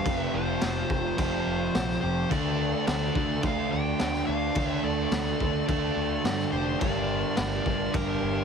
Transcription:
Already playing: C5 F5
0.05 F1 F2 C3 F3, kick, crash
0.15 B4
0.20 E5
0.34 F1 F4 C5
0.61 F1, snare, crash
0.90 F1, kick
1.17 F1 F2 C3 F3 F4 C5, kick, crash
1.47 F1
1.75 A#1, snare, crash
1.90 snare
2.01 F1 F2 C3 F3 G4 C5
2.30 D2 D3 A3 D4 A4 D5, kick, crash
2.87 D2 A4 D5, snare, crash
3.14 D2 D3 A3 D4, kick
3.42 D2 D3 A3 D4 D5 F5, kick, crash
3.70 D2 D5 G5
3.99 D2 D3 A3 D4, snare, crash
4.14 snare
4.26 D2 A3 D4 D5 F5
4.30 D3
4.54 D2 D3 A3 D4, kick, crash
4.59 D4
4.65 C#5
4.69 E5
4.84 D2 A4 D5
5.12 D2, snare, crash
5.39 D2 D3 A3 D4, kick
5.68 D2 D3 A3 D4 A4 D5, kick, crash
5.96 D2
6.24 G2 D3 A3 D4, snare, crash
6.39 snare
6.52 F1 D3 A3 D4 G4 C5
6.80 G1 G2 D3 G3 A#4 D5, kick, crash
7.37 G1 A#4 D5, snare, crash
7.64 G1 G2 D3 G3, kick
7.92 G1 G2 D3 G4 A#4, kick, crash
7.97 G3
8.22 G1

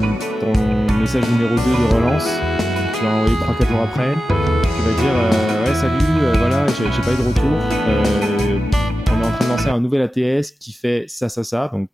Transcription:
Already playing: A1 D3 F#3 B3 F#4
0.03 D4 F#4 B4
0.20 A3 D4 F#4 B4, closed hi-hat
0.37 muted clean electric guitar stroke
0.54 B1 B3, muted clean electric guitar stroke, kick, closed hi-hat
0.71 muted clean electric guitar stroke
0.88 B1 C#4 D4 F#4 B4, kick, closed hi-hat
1.06 muted clean electric guitar stroke, closed hi-hat
1.23 B2 D4 F#4 B4, snare, closed hi-hat
1.40 muted clean electric guitar stroke
1.56 B1 D3 F#3 B3 D4 F#4, muted clean electric guitar stroke, open hi-hat
1.74 D2 D4 F#4 B4
1.90 E2 E3 G#3 B3 E4 G#4, muted clean electric guitar stroke, kick, closed hi-hat
2.08 E4 G#4 B4
2.25 E3 G#3 B3 E4 F#4 G#4 B4, closed hi-hat
2.41 E2, muted clean electric guitar stroke
2.59 F#2, muted clean electric guitar stroke, snare, closed hi-hat
2.76 E4 G#4 B4, closed hi-hat
2.93 E4 G#4 B4, closed hi-hat
3.10 muted clean electric guitar stroke
3.27 E2, muted clean electric guitar stroke, kick, closed hi-hat
3.44 muted clean electric guitar stroke
3.61 G#2 E4 F#4 G#4 B4, kick, closed hi-hat
3.78 muted clean electric guitar stroke
3.96 G#4, high tom
4.13 muted clean electric guitar stroke
4.29 D2 E3 G#3 B3 E4 G#4 A4 B4, mid tom
4.47 muted clean electric guitar stroke, floor tom
4.63 E2 E3 F#3 B3 E4 F#4 G#4 B4, kick, crash
4.81 muted clean electric guitar stroke
4.97 E3 F#3 B3 E4 F#4 B4, closed hi-hat
5.15 F#2 E4 F#4 B4
5.32 F#4, muted clean electric guitar stroke, snare, closed hi-hat, tambourine
5.49 E4 F#4 B4, closed hi-hat
5.66 E2 E4 F#4 B4, closed hi-hat
5.83 muted clean electric guitar stroke
6.00 E2, kick, closed hi-hat
6.16 muted clean electric guitar stroke
6.33 F#2 E4 F#4 B4, kick, closed hi-hat
6.51 muted clean electric guitar stroke, closed hi-hat
6.68 C#4, muted clean electric guitar stroke, snare, closed hi-hat, tambourine
6.85 B1 E4 F#4 B4
7.02 F#1, muted clean electric guitar stroke, open hi-hat
7.19 G#1, muted clean electric guitar stroke
7.36 A1 E3 A3 B3 E4 A4 B4, kick, closed hi-hat
7.53 muted clean electric guitar stroke
7.70 E3 A3 B3 D4 E4 A4 B4, closed hi-hat
7.87 C#2 E4 A4 B4
8.05 muted clean electric guitar stroke, snare, closed hi-hat, tambourine
8.21 E4 A4 B4, closed hi-hat
8.39 B1 E4 A4 B4, closed hi-hat
8.56 muted clean electric guitar stroke
8.72 A1 D4, kick, closed hi-hat
8.90 muted clean electric guitar stroke
9.06 A1 E4 A4 B4, kick, closed hi-hat
9.23 muted clean electric guitar stroke, closed hi-hat
9.41 muted clean electric guitar stroke, snare, closed hi-hat, tambourine
9.58 A1 E4 A4 B4

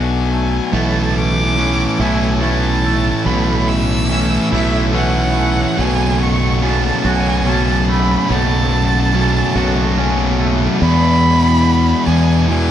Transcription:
Already playing: B1 B2 F#3 A3 B3 D4 F#4 A4 G#5
0.31 A3
0.72 B1 A2 B2 E3 A3 C#4 E4 B4 A5
1.17 D6
1.57 A2 E3 A3 C#4 E4
1.99 B1 A2 E3 A3 C#4 E4 G#5
2.41 A2 E3 A3 C#4 E4 A5
2.86 A3
3.25 B1 A2 B2 E3 A3 C#4 E4 B5
3.68 E6
4.09 A2 E3 A3 C#4 E4
4.51 B1 A2 E3 A3 C#4 E4 E5
4.93 A2 E3 A3 C#4 E4 F#5
5.37 A3
5.77 B1 F#2 B2 C#3 F#3 A3 C#4 A4 G#5
6.23 C#6
6.61 F#2 B2 C#3 F#3 A3 C#4
6.65 A5
7.04 B1 F#2 B2 C#3 F#3 A3 C#4 F#4 G#5
7.45 F#2 B2 C#3 F#3 A3 C#4 A5
7.89 A3 B5
8.28 B1 F#2 B2 C#3 F#3 A3 C#4 A5
9.13 F#2 B2 C#3 F#3 A3 C#4
9.55 B1 F#2 B2 C#3 F#3 A3 C#4 F#4
9.97 F#2 B2 C#3 F#3 A3 C#4
10.40 A3
10.80 E2 B2 E3 G#3 B3 D4 E4 G#4 B5
12.06 E2 E3 G#3 B3 E4 G#5
12.48 E2 B2 E3 G#5

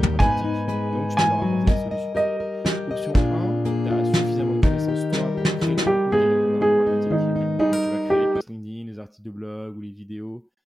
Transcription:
Already playing: D#2 D#3 G3 G4 A#4
0.03 floor tom
0.19 G#2 B3 D#4 B4 G#5, kick, closed hi-hat
0.45 D#4
0.68 G#3 B4, closed hi-hat
0.93 D#4
1.17 E3 G#5, snare, closed hi-hat
1.42 F#3
1.67 G3 A#4 D#5, kick, closed hi-hat
1.91 D#5
2.15 G4 A#4 D#5, closed hi-hat
2.40 A#4
2.65 G4, snare, closed hi-hat
2.91 D#5
3.14 A#2 D4 F4 G#4, kick, closed hi-hat
3.41 F4
3.65 A#3 G#4, closed hi-hat
3.90 F4
4.14 A#3, snare, closed hi-hat
4.39 G#4
4.62 D#3 D#4 G4 A#4, kick, closed hi-hat
4.88 G4
5.12 G3 A#4, snare
5.37 G4
5.45 snare
5.61 E3, snare
5.78 snare
5.86 G3 G4
6.11 G#2 G#3 B3 D#4 G#4
6.61 G#3 D#4 G#4
6.87 D#4
7.10 D#3 D#4
7.36 D#4
7.59 G3 D#4 G#4
7.73 A#4
8.10 D#4 G4
8.35 D#4

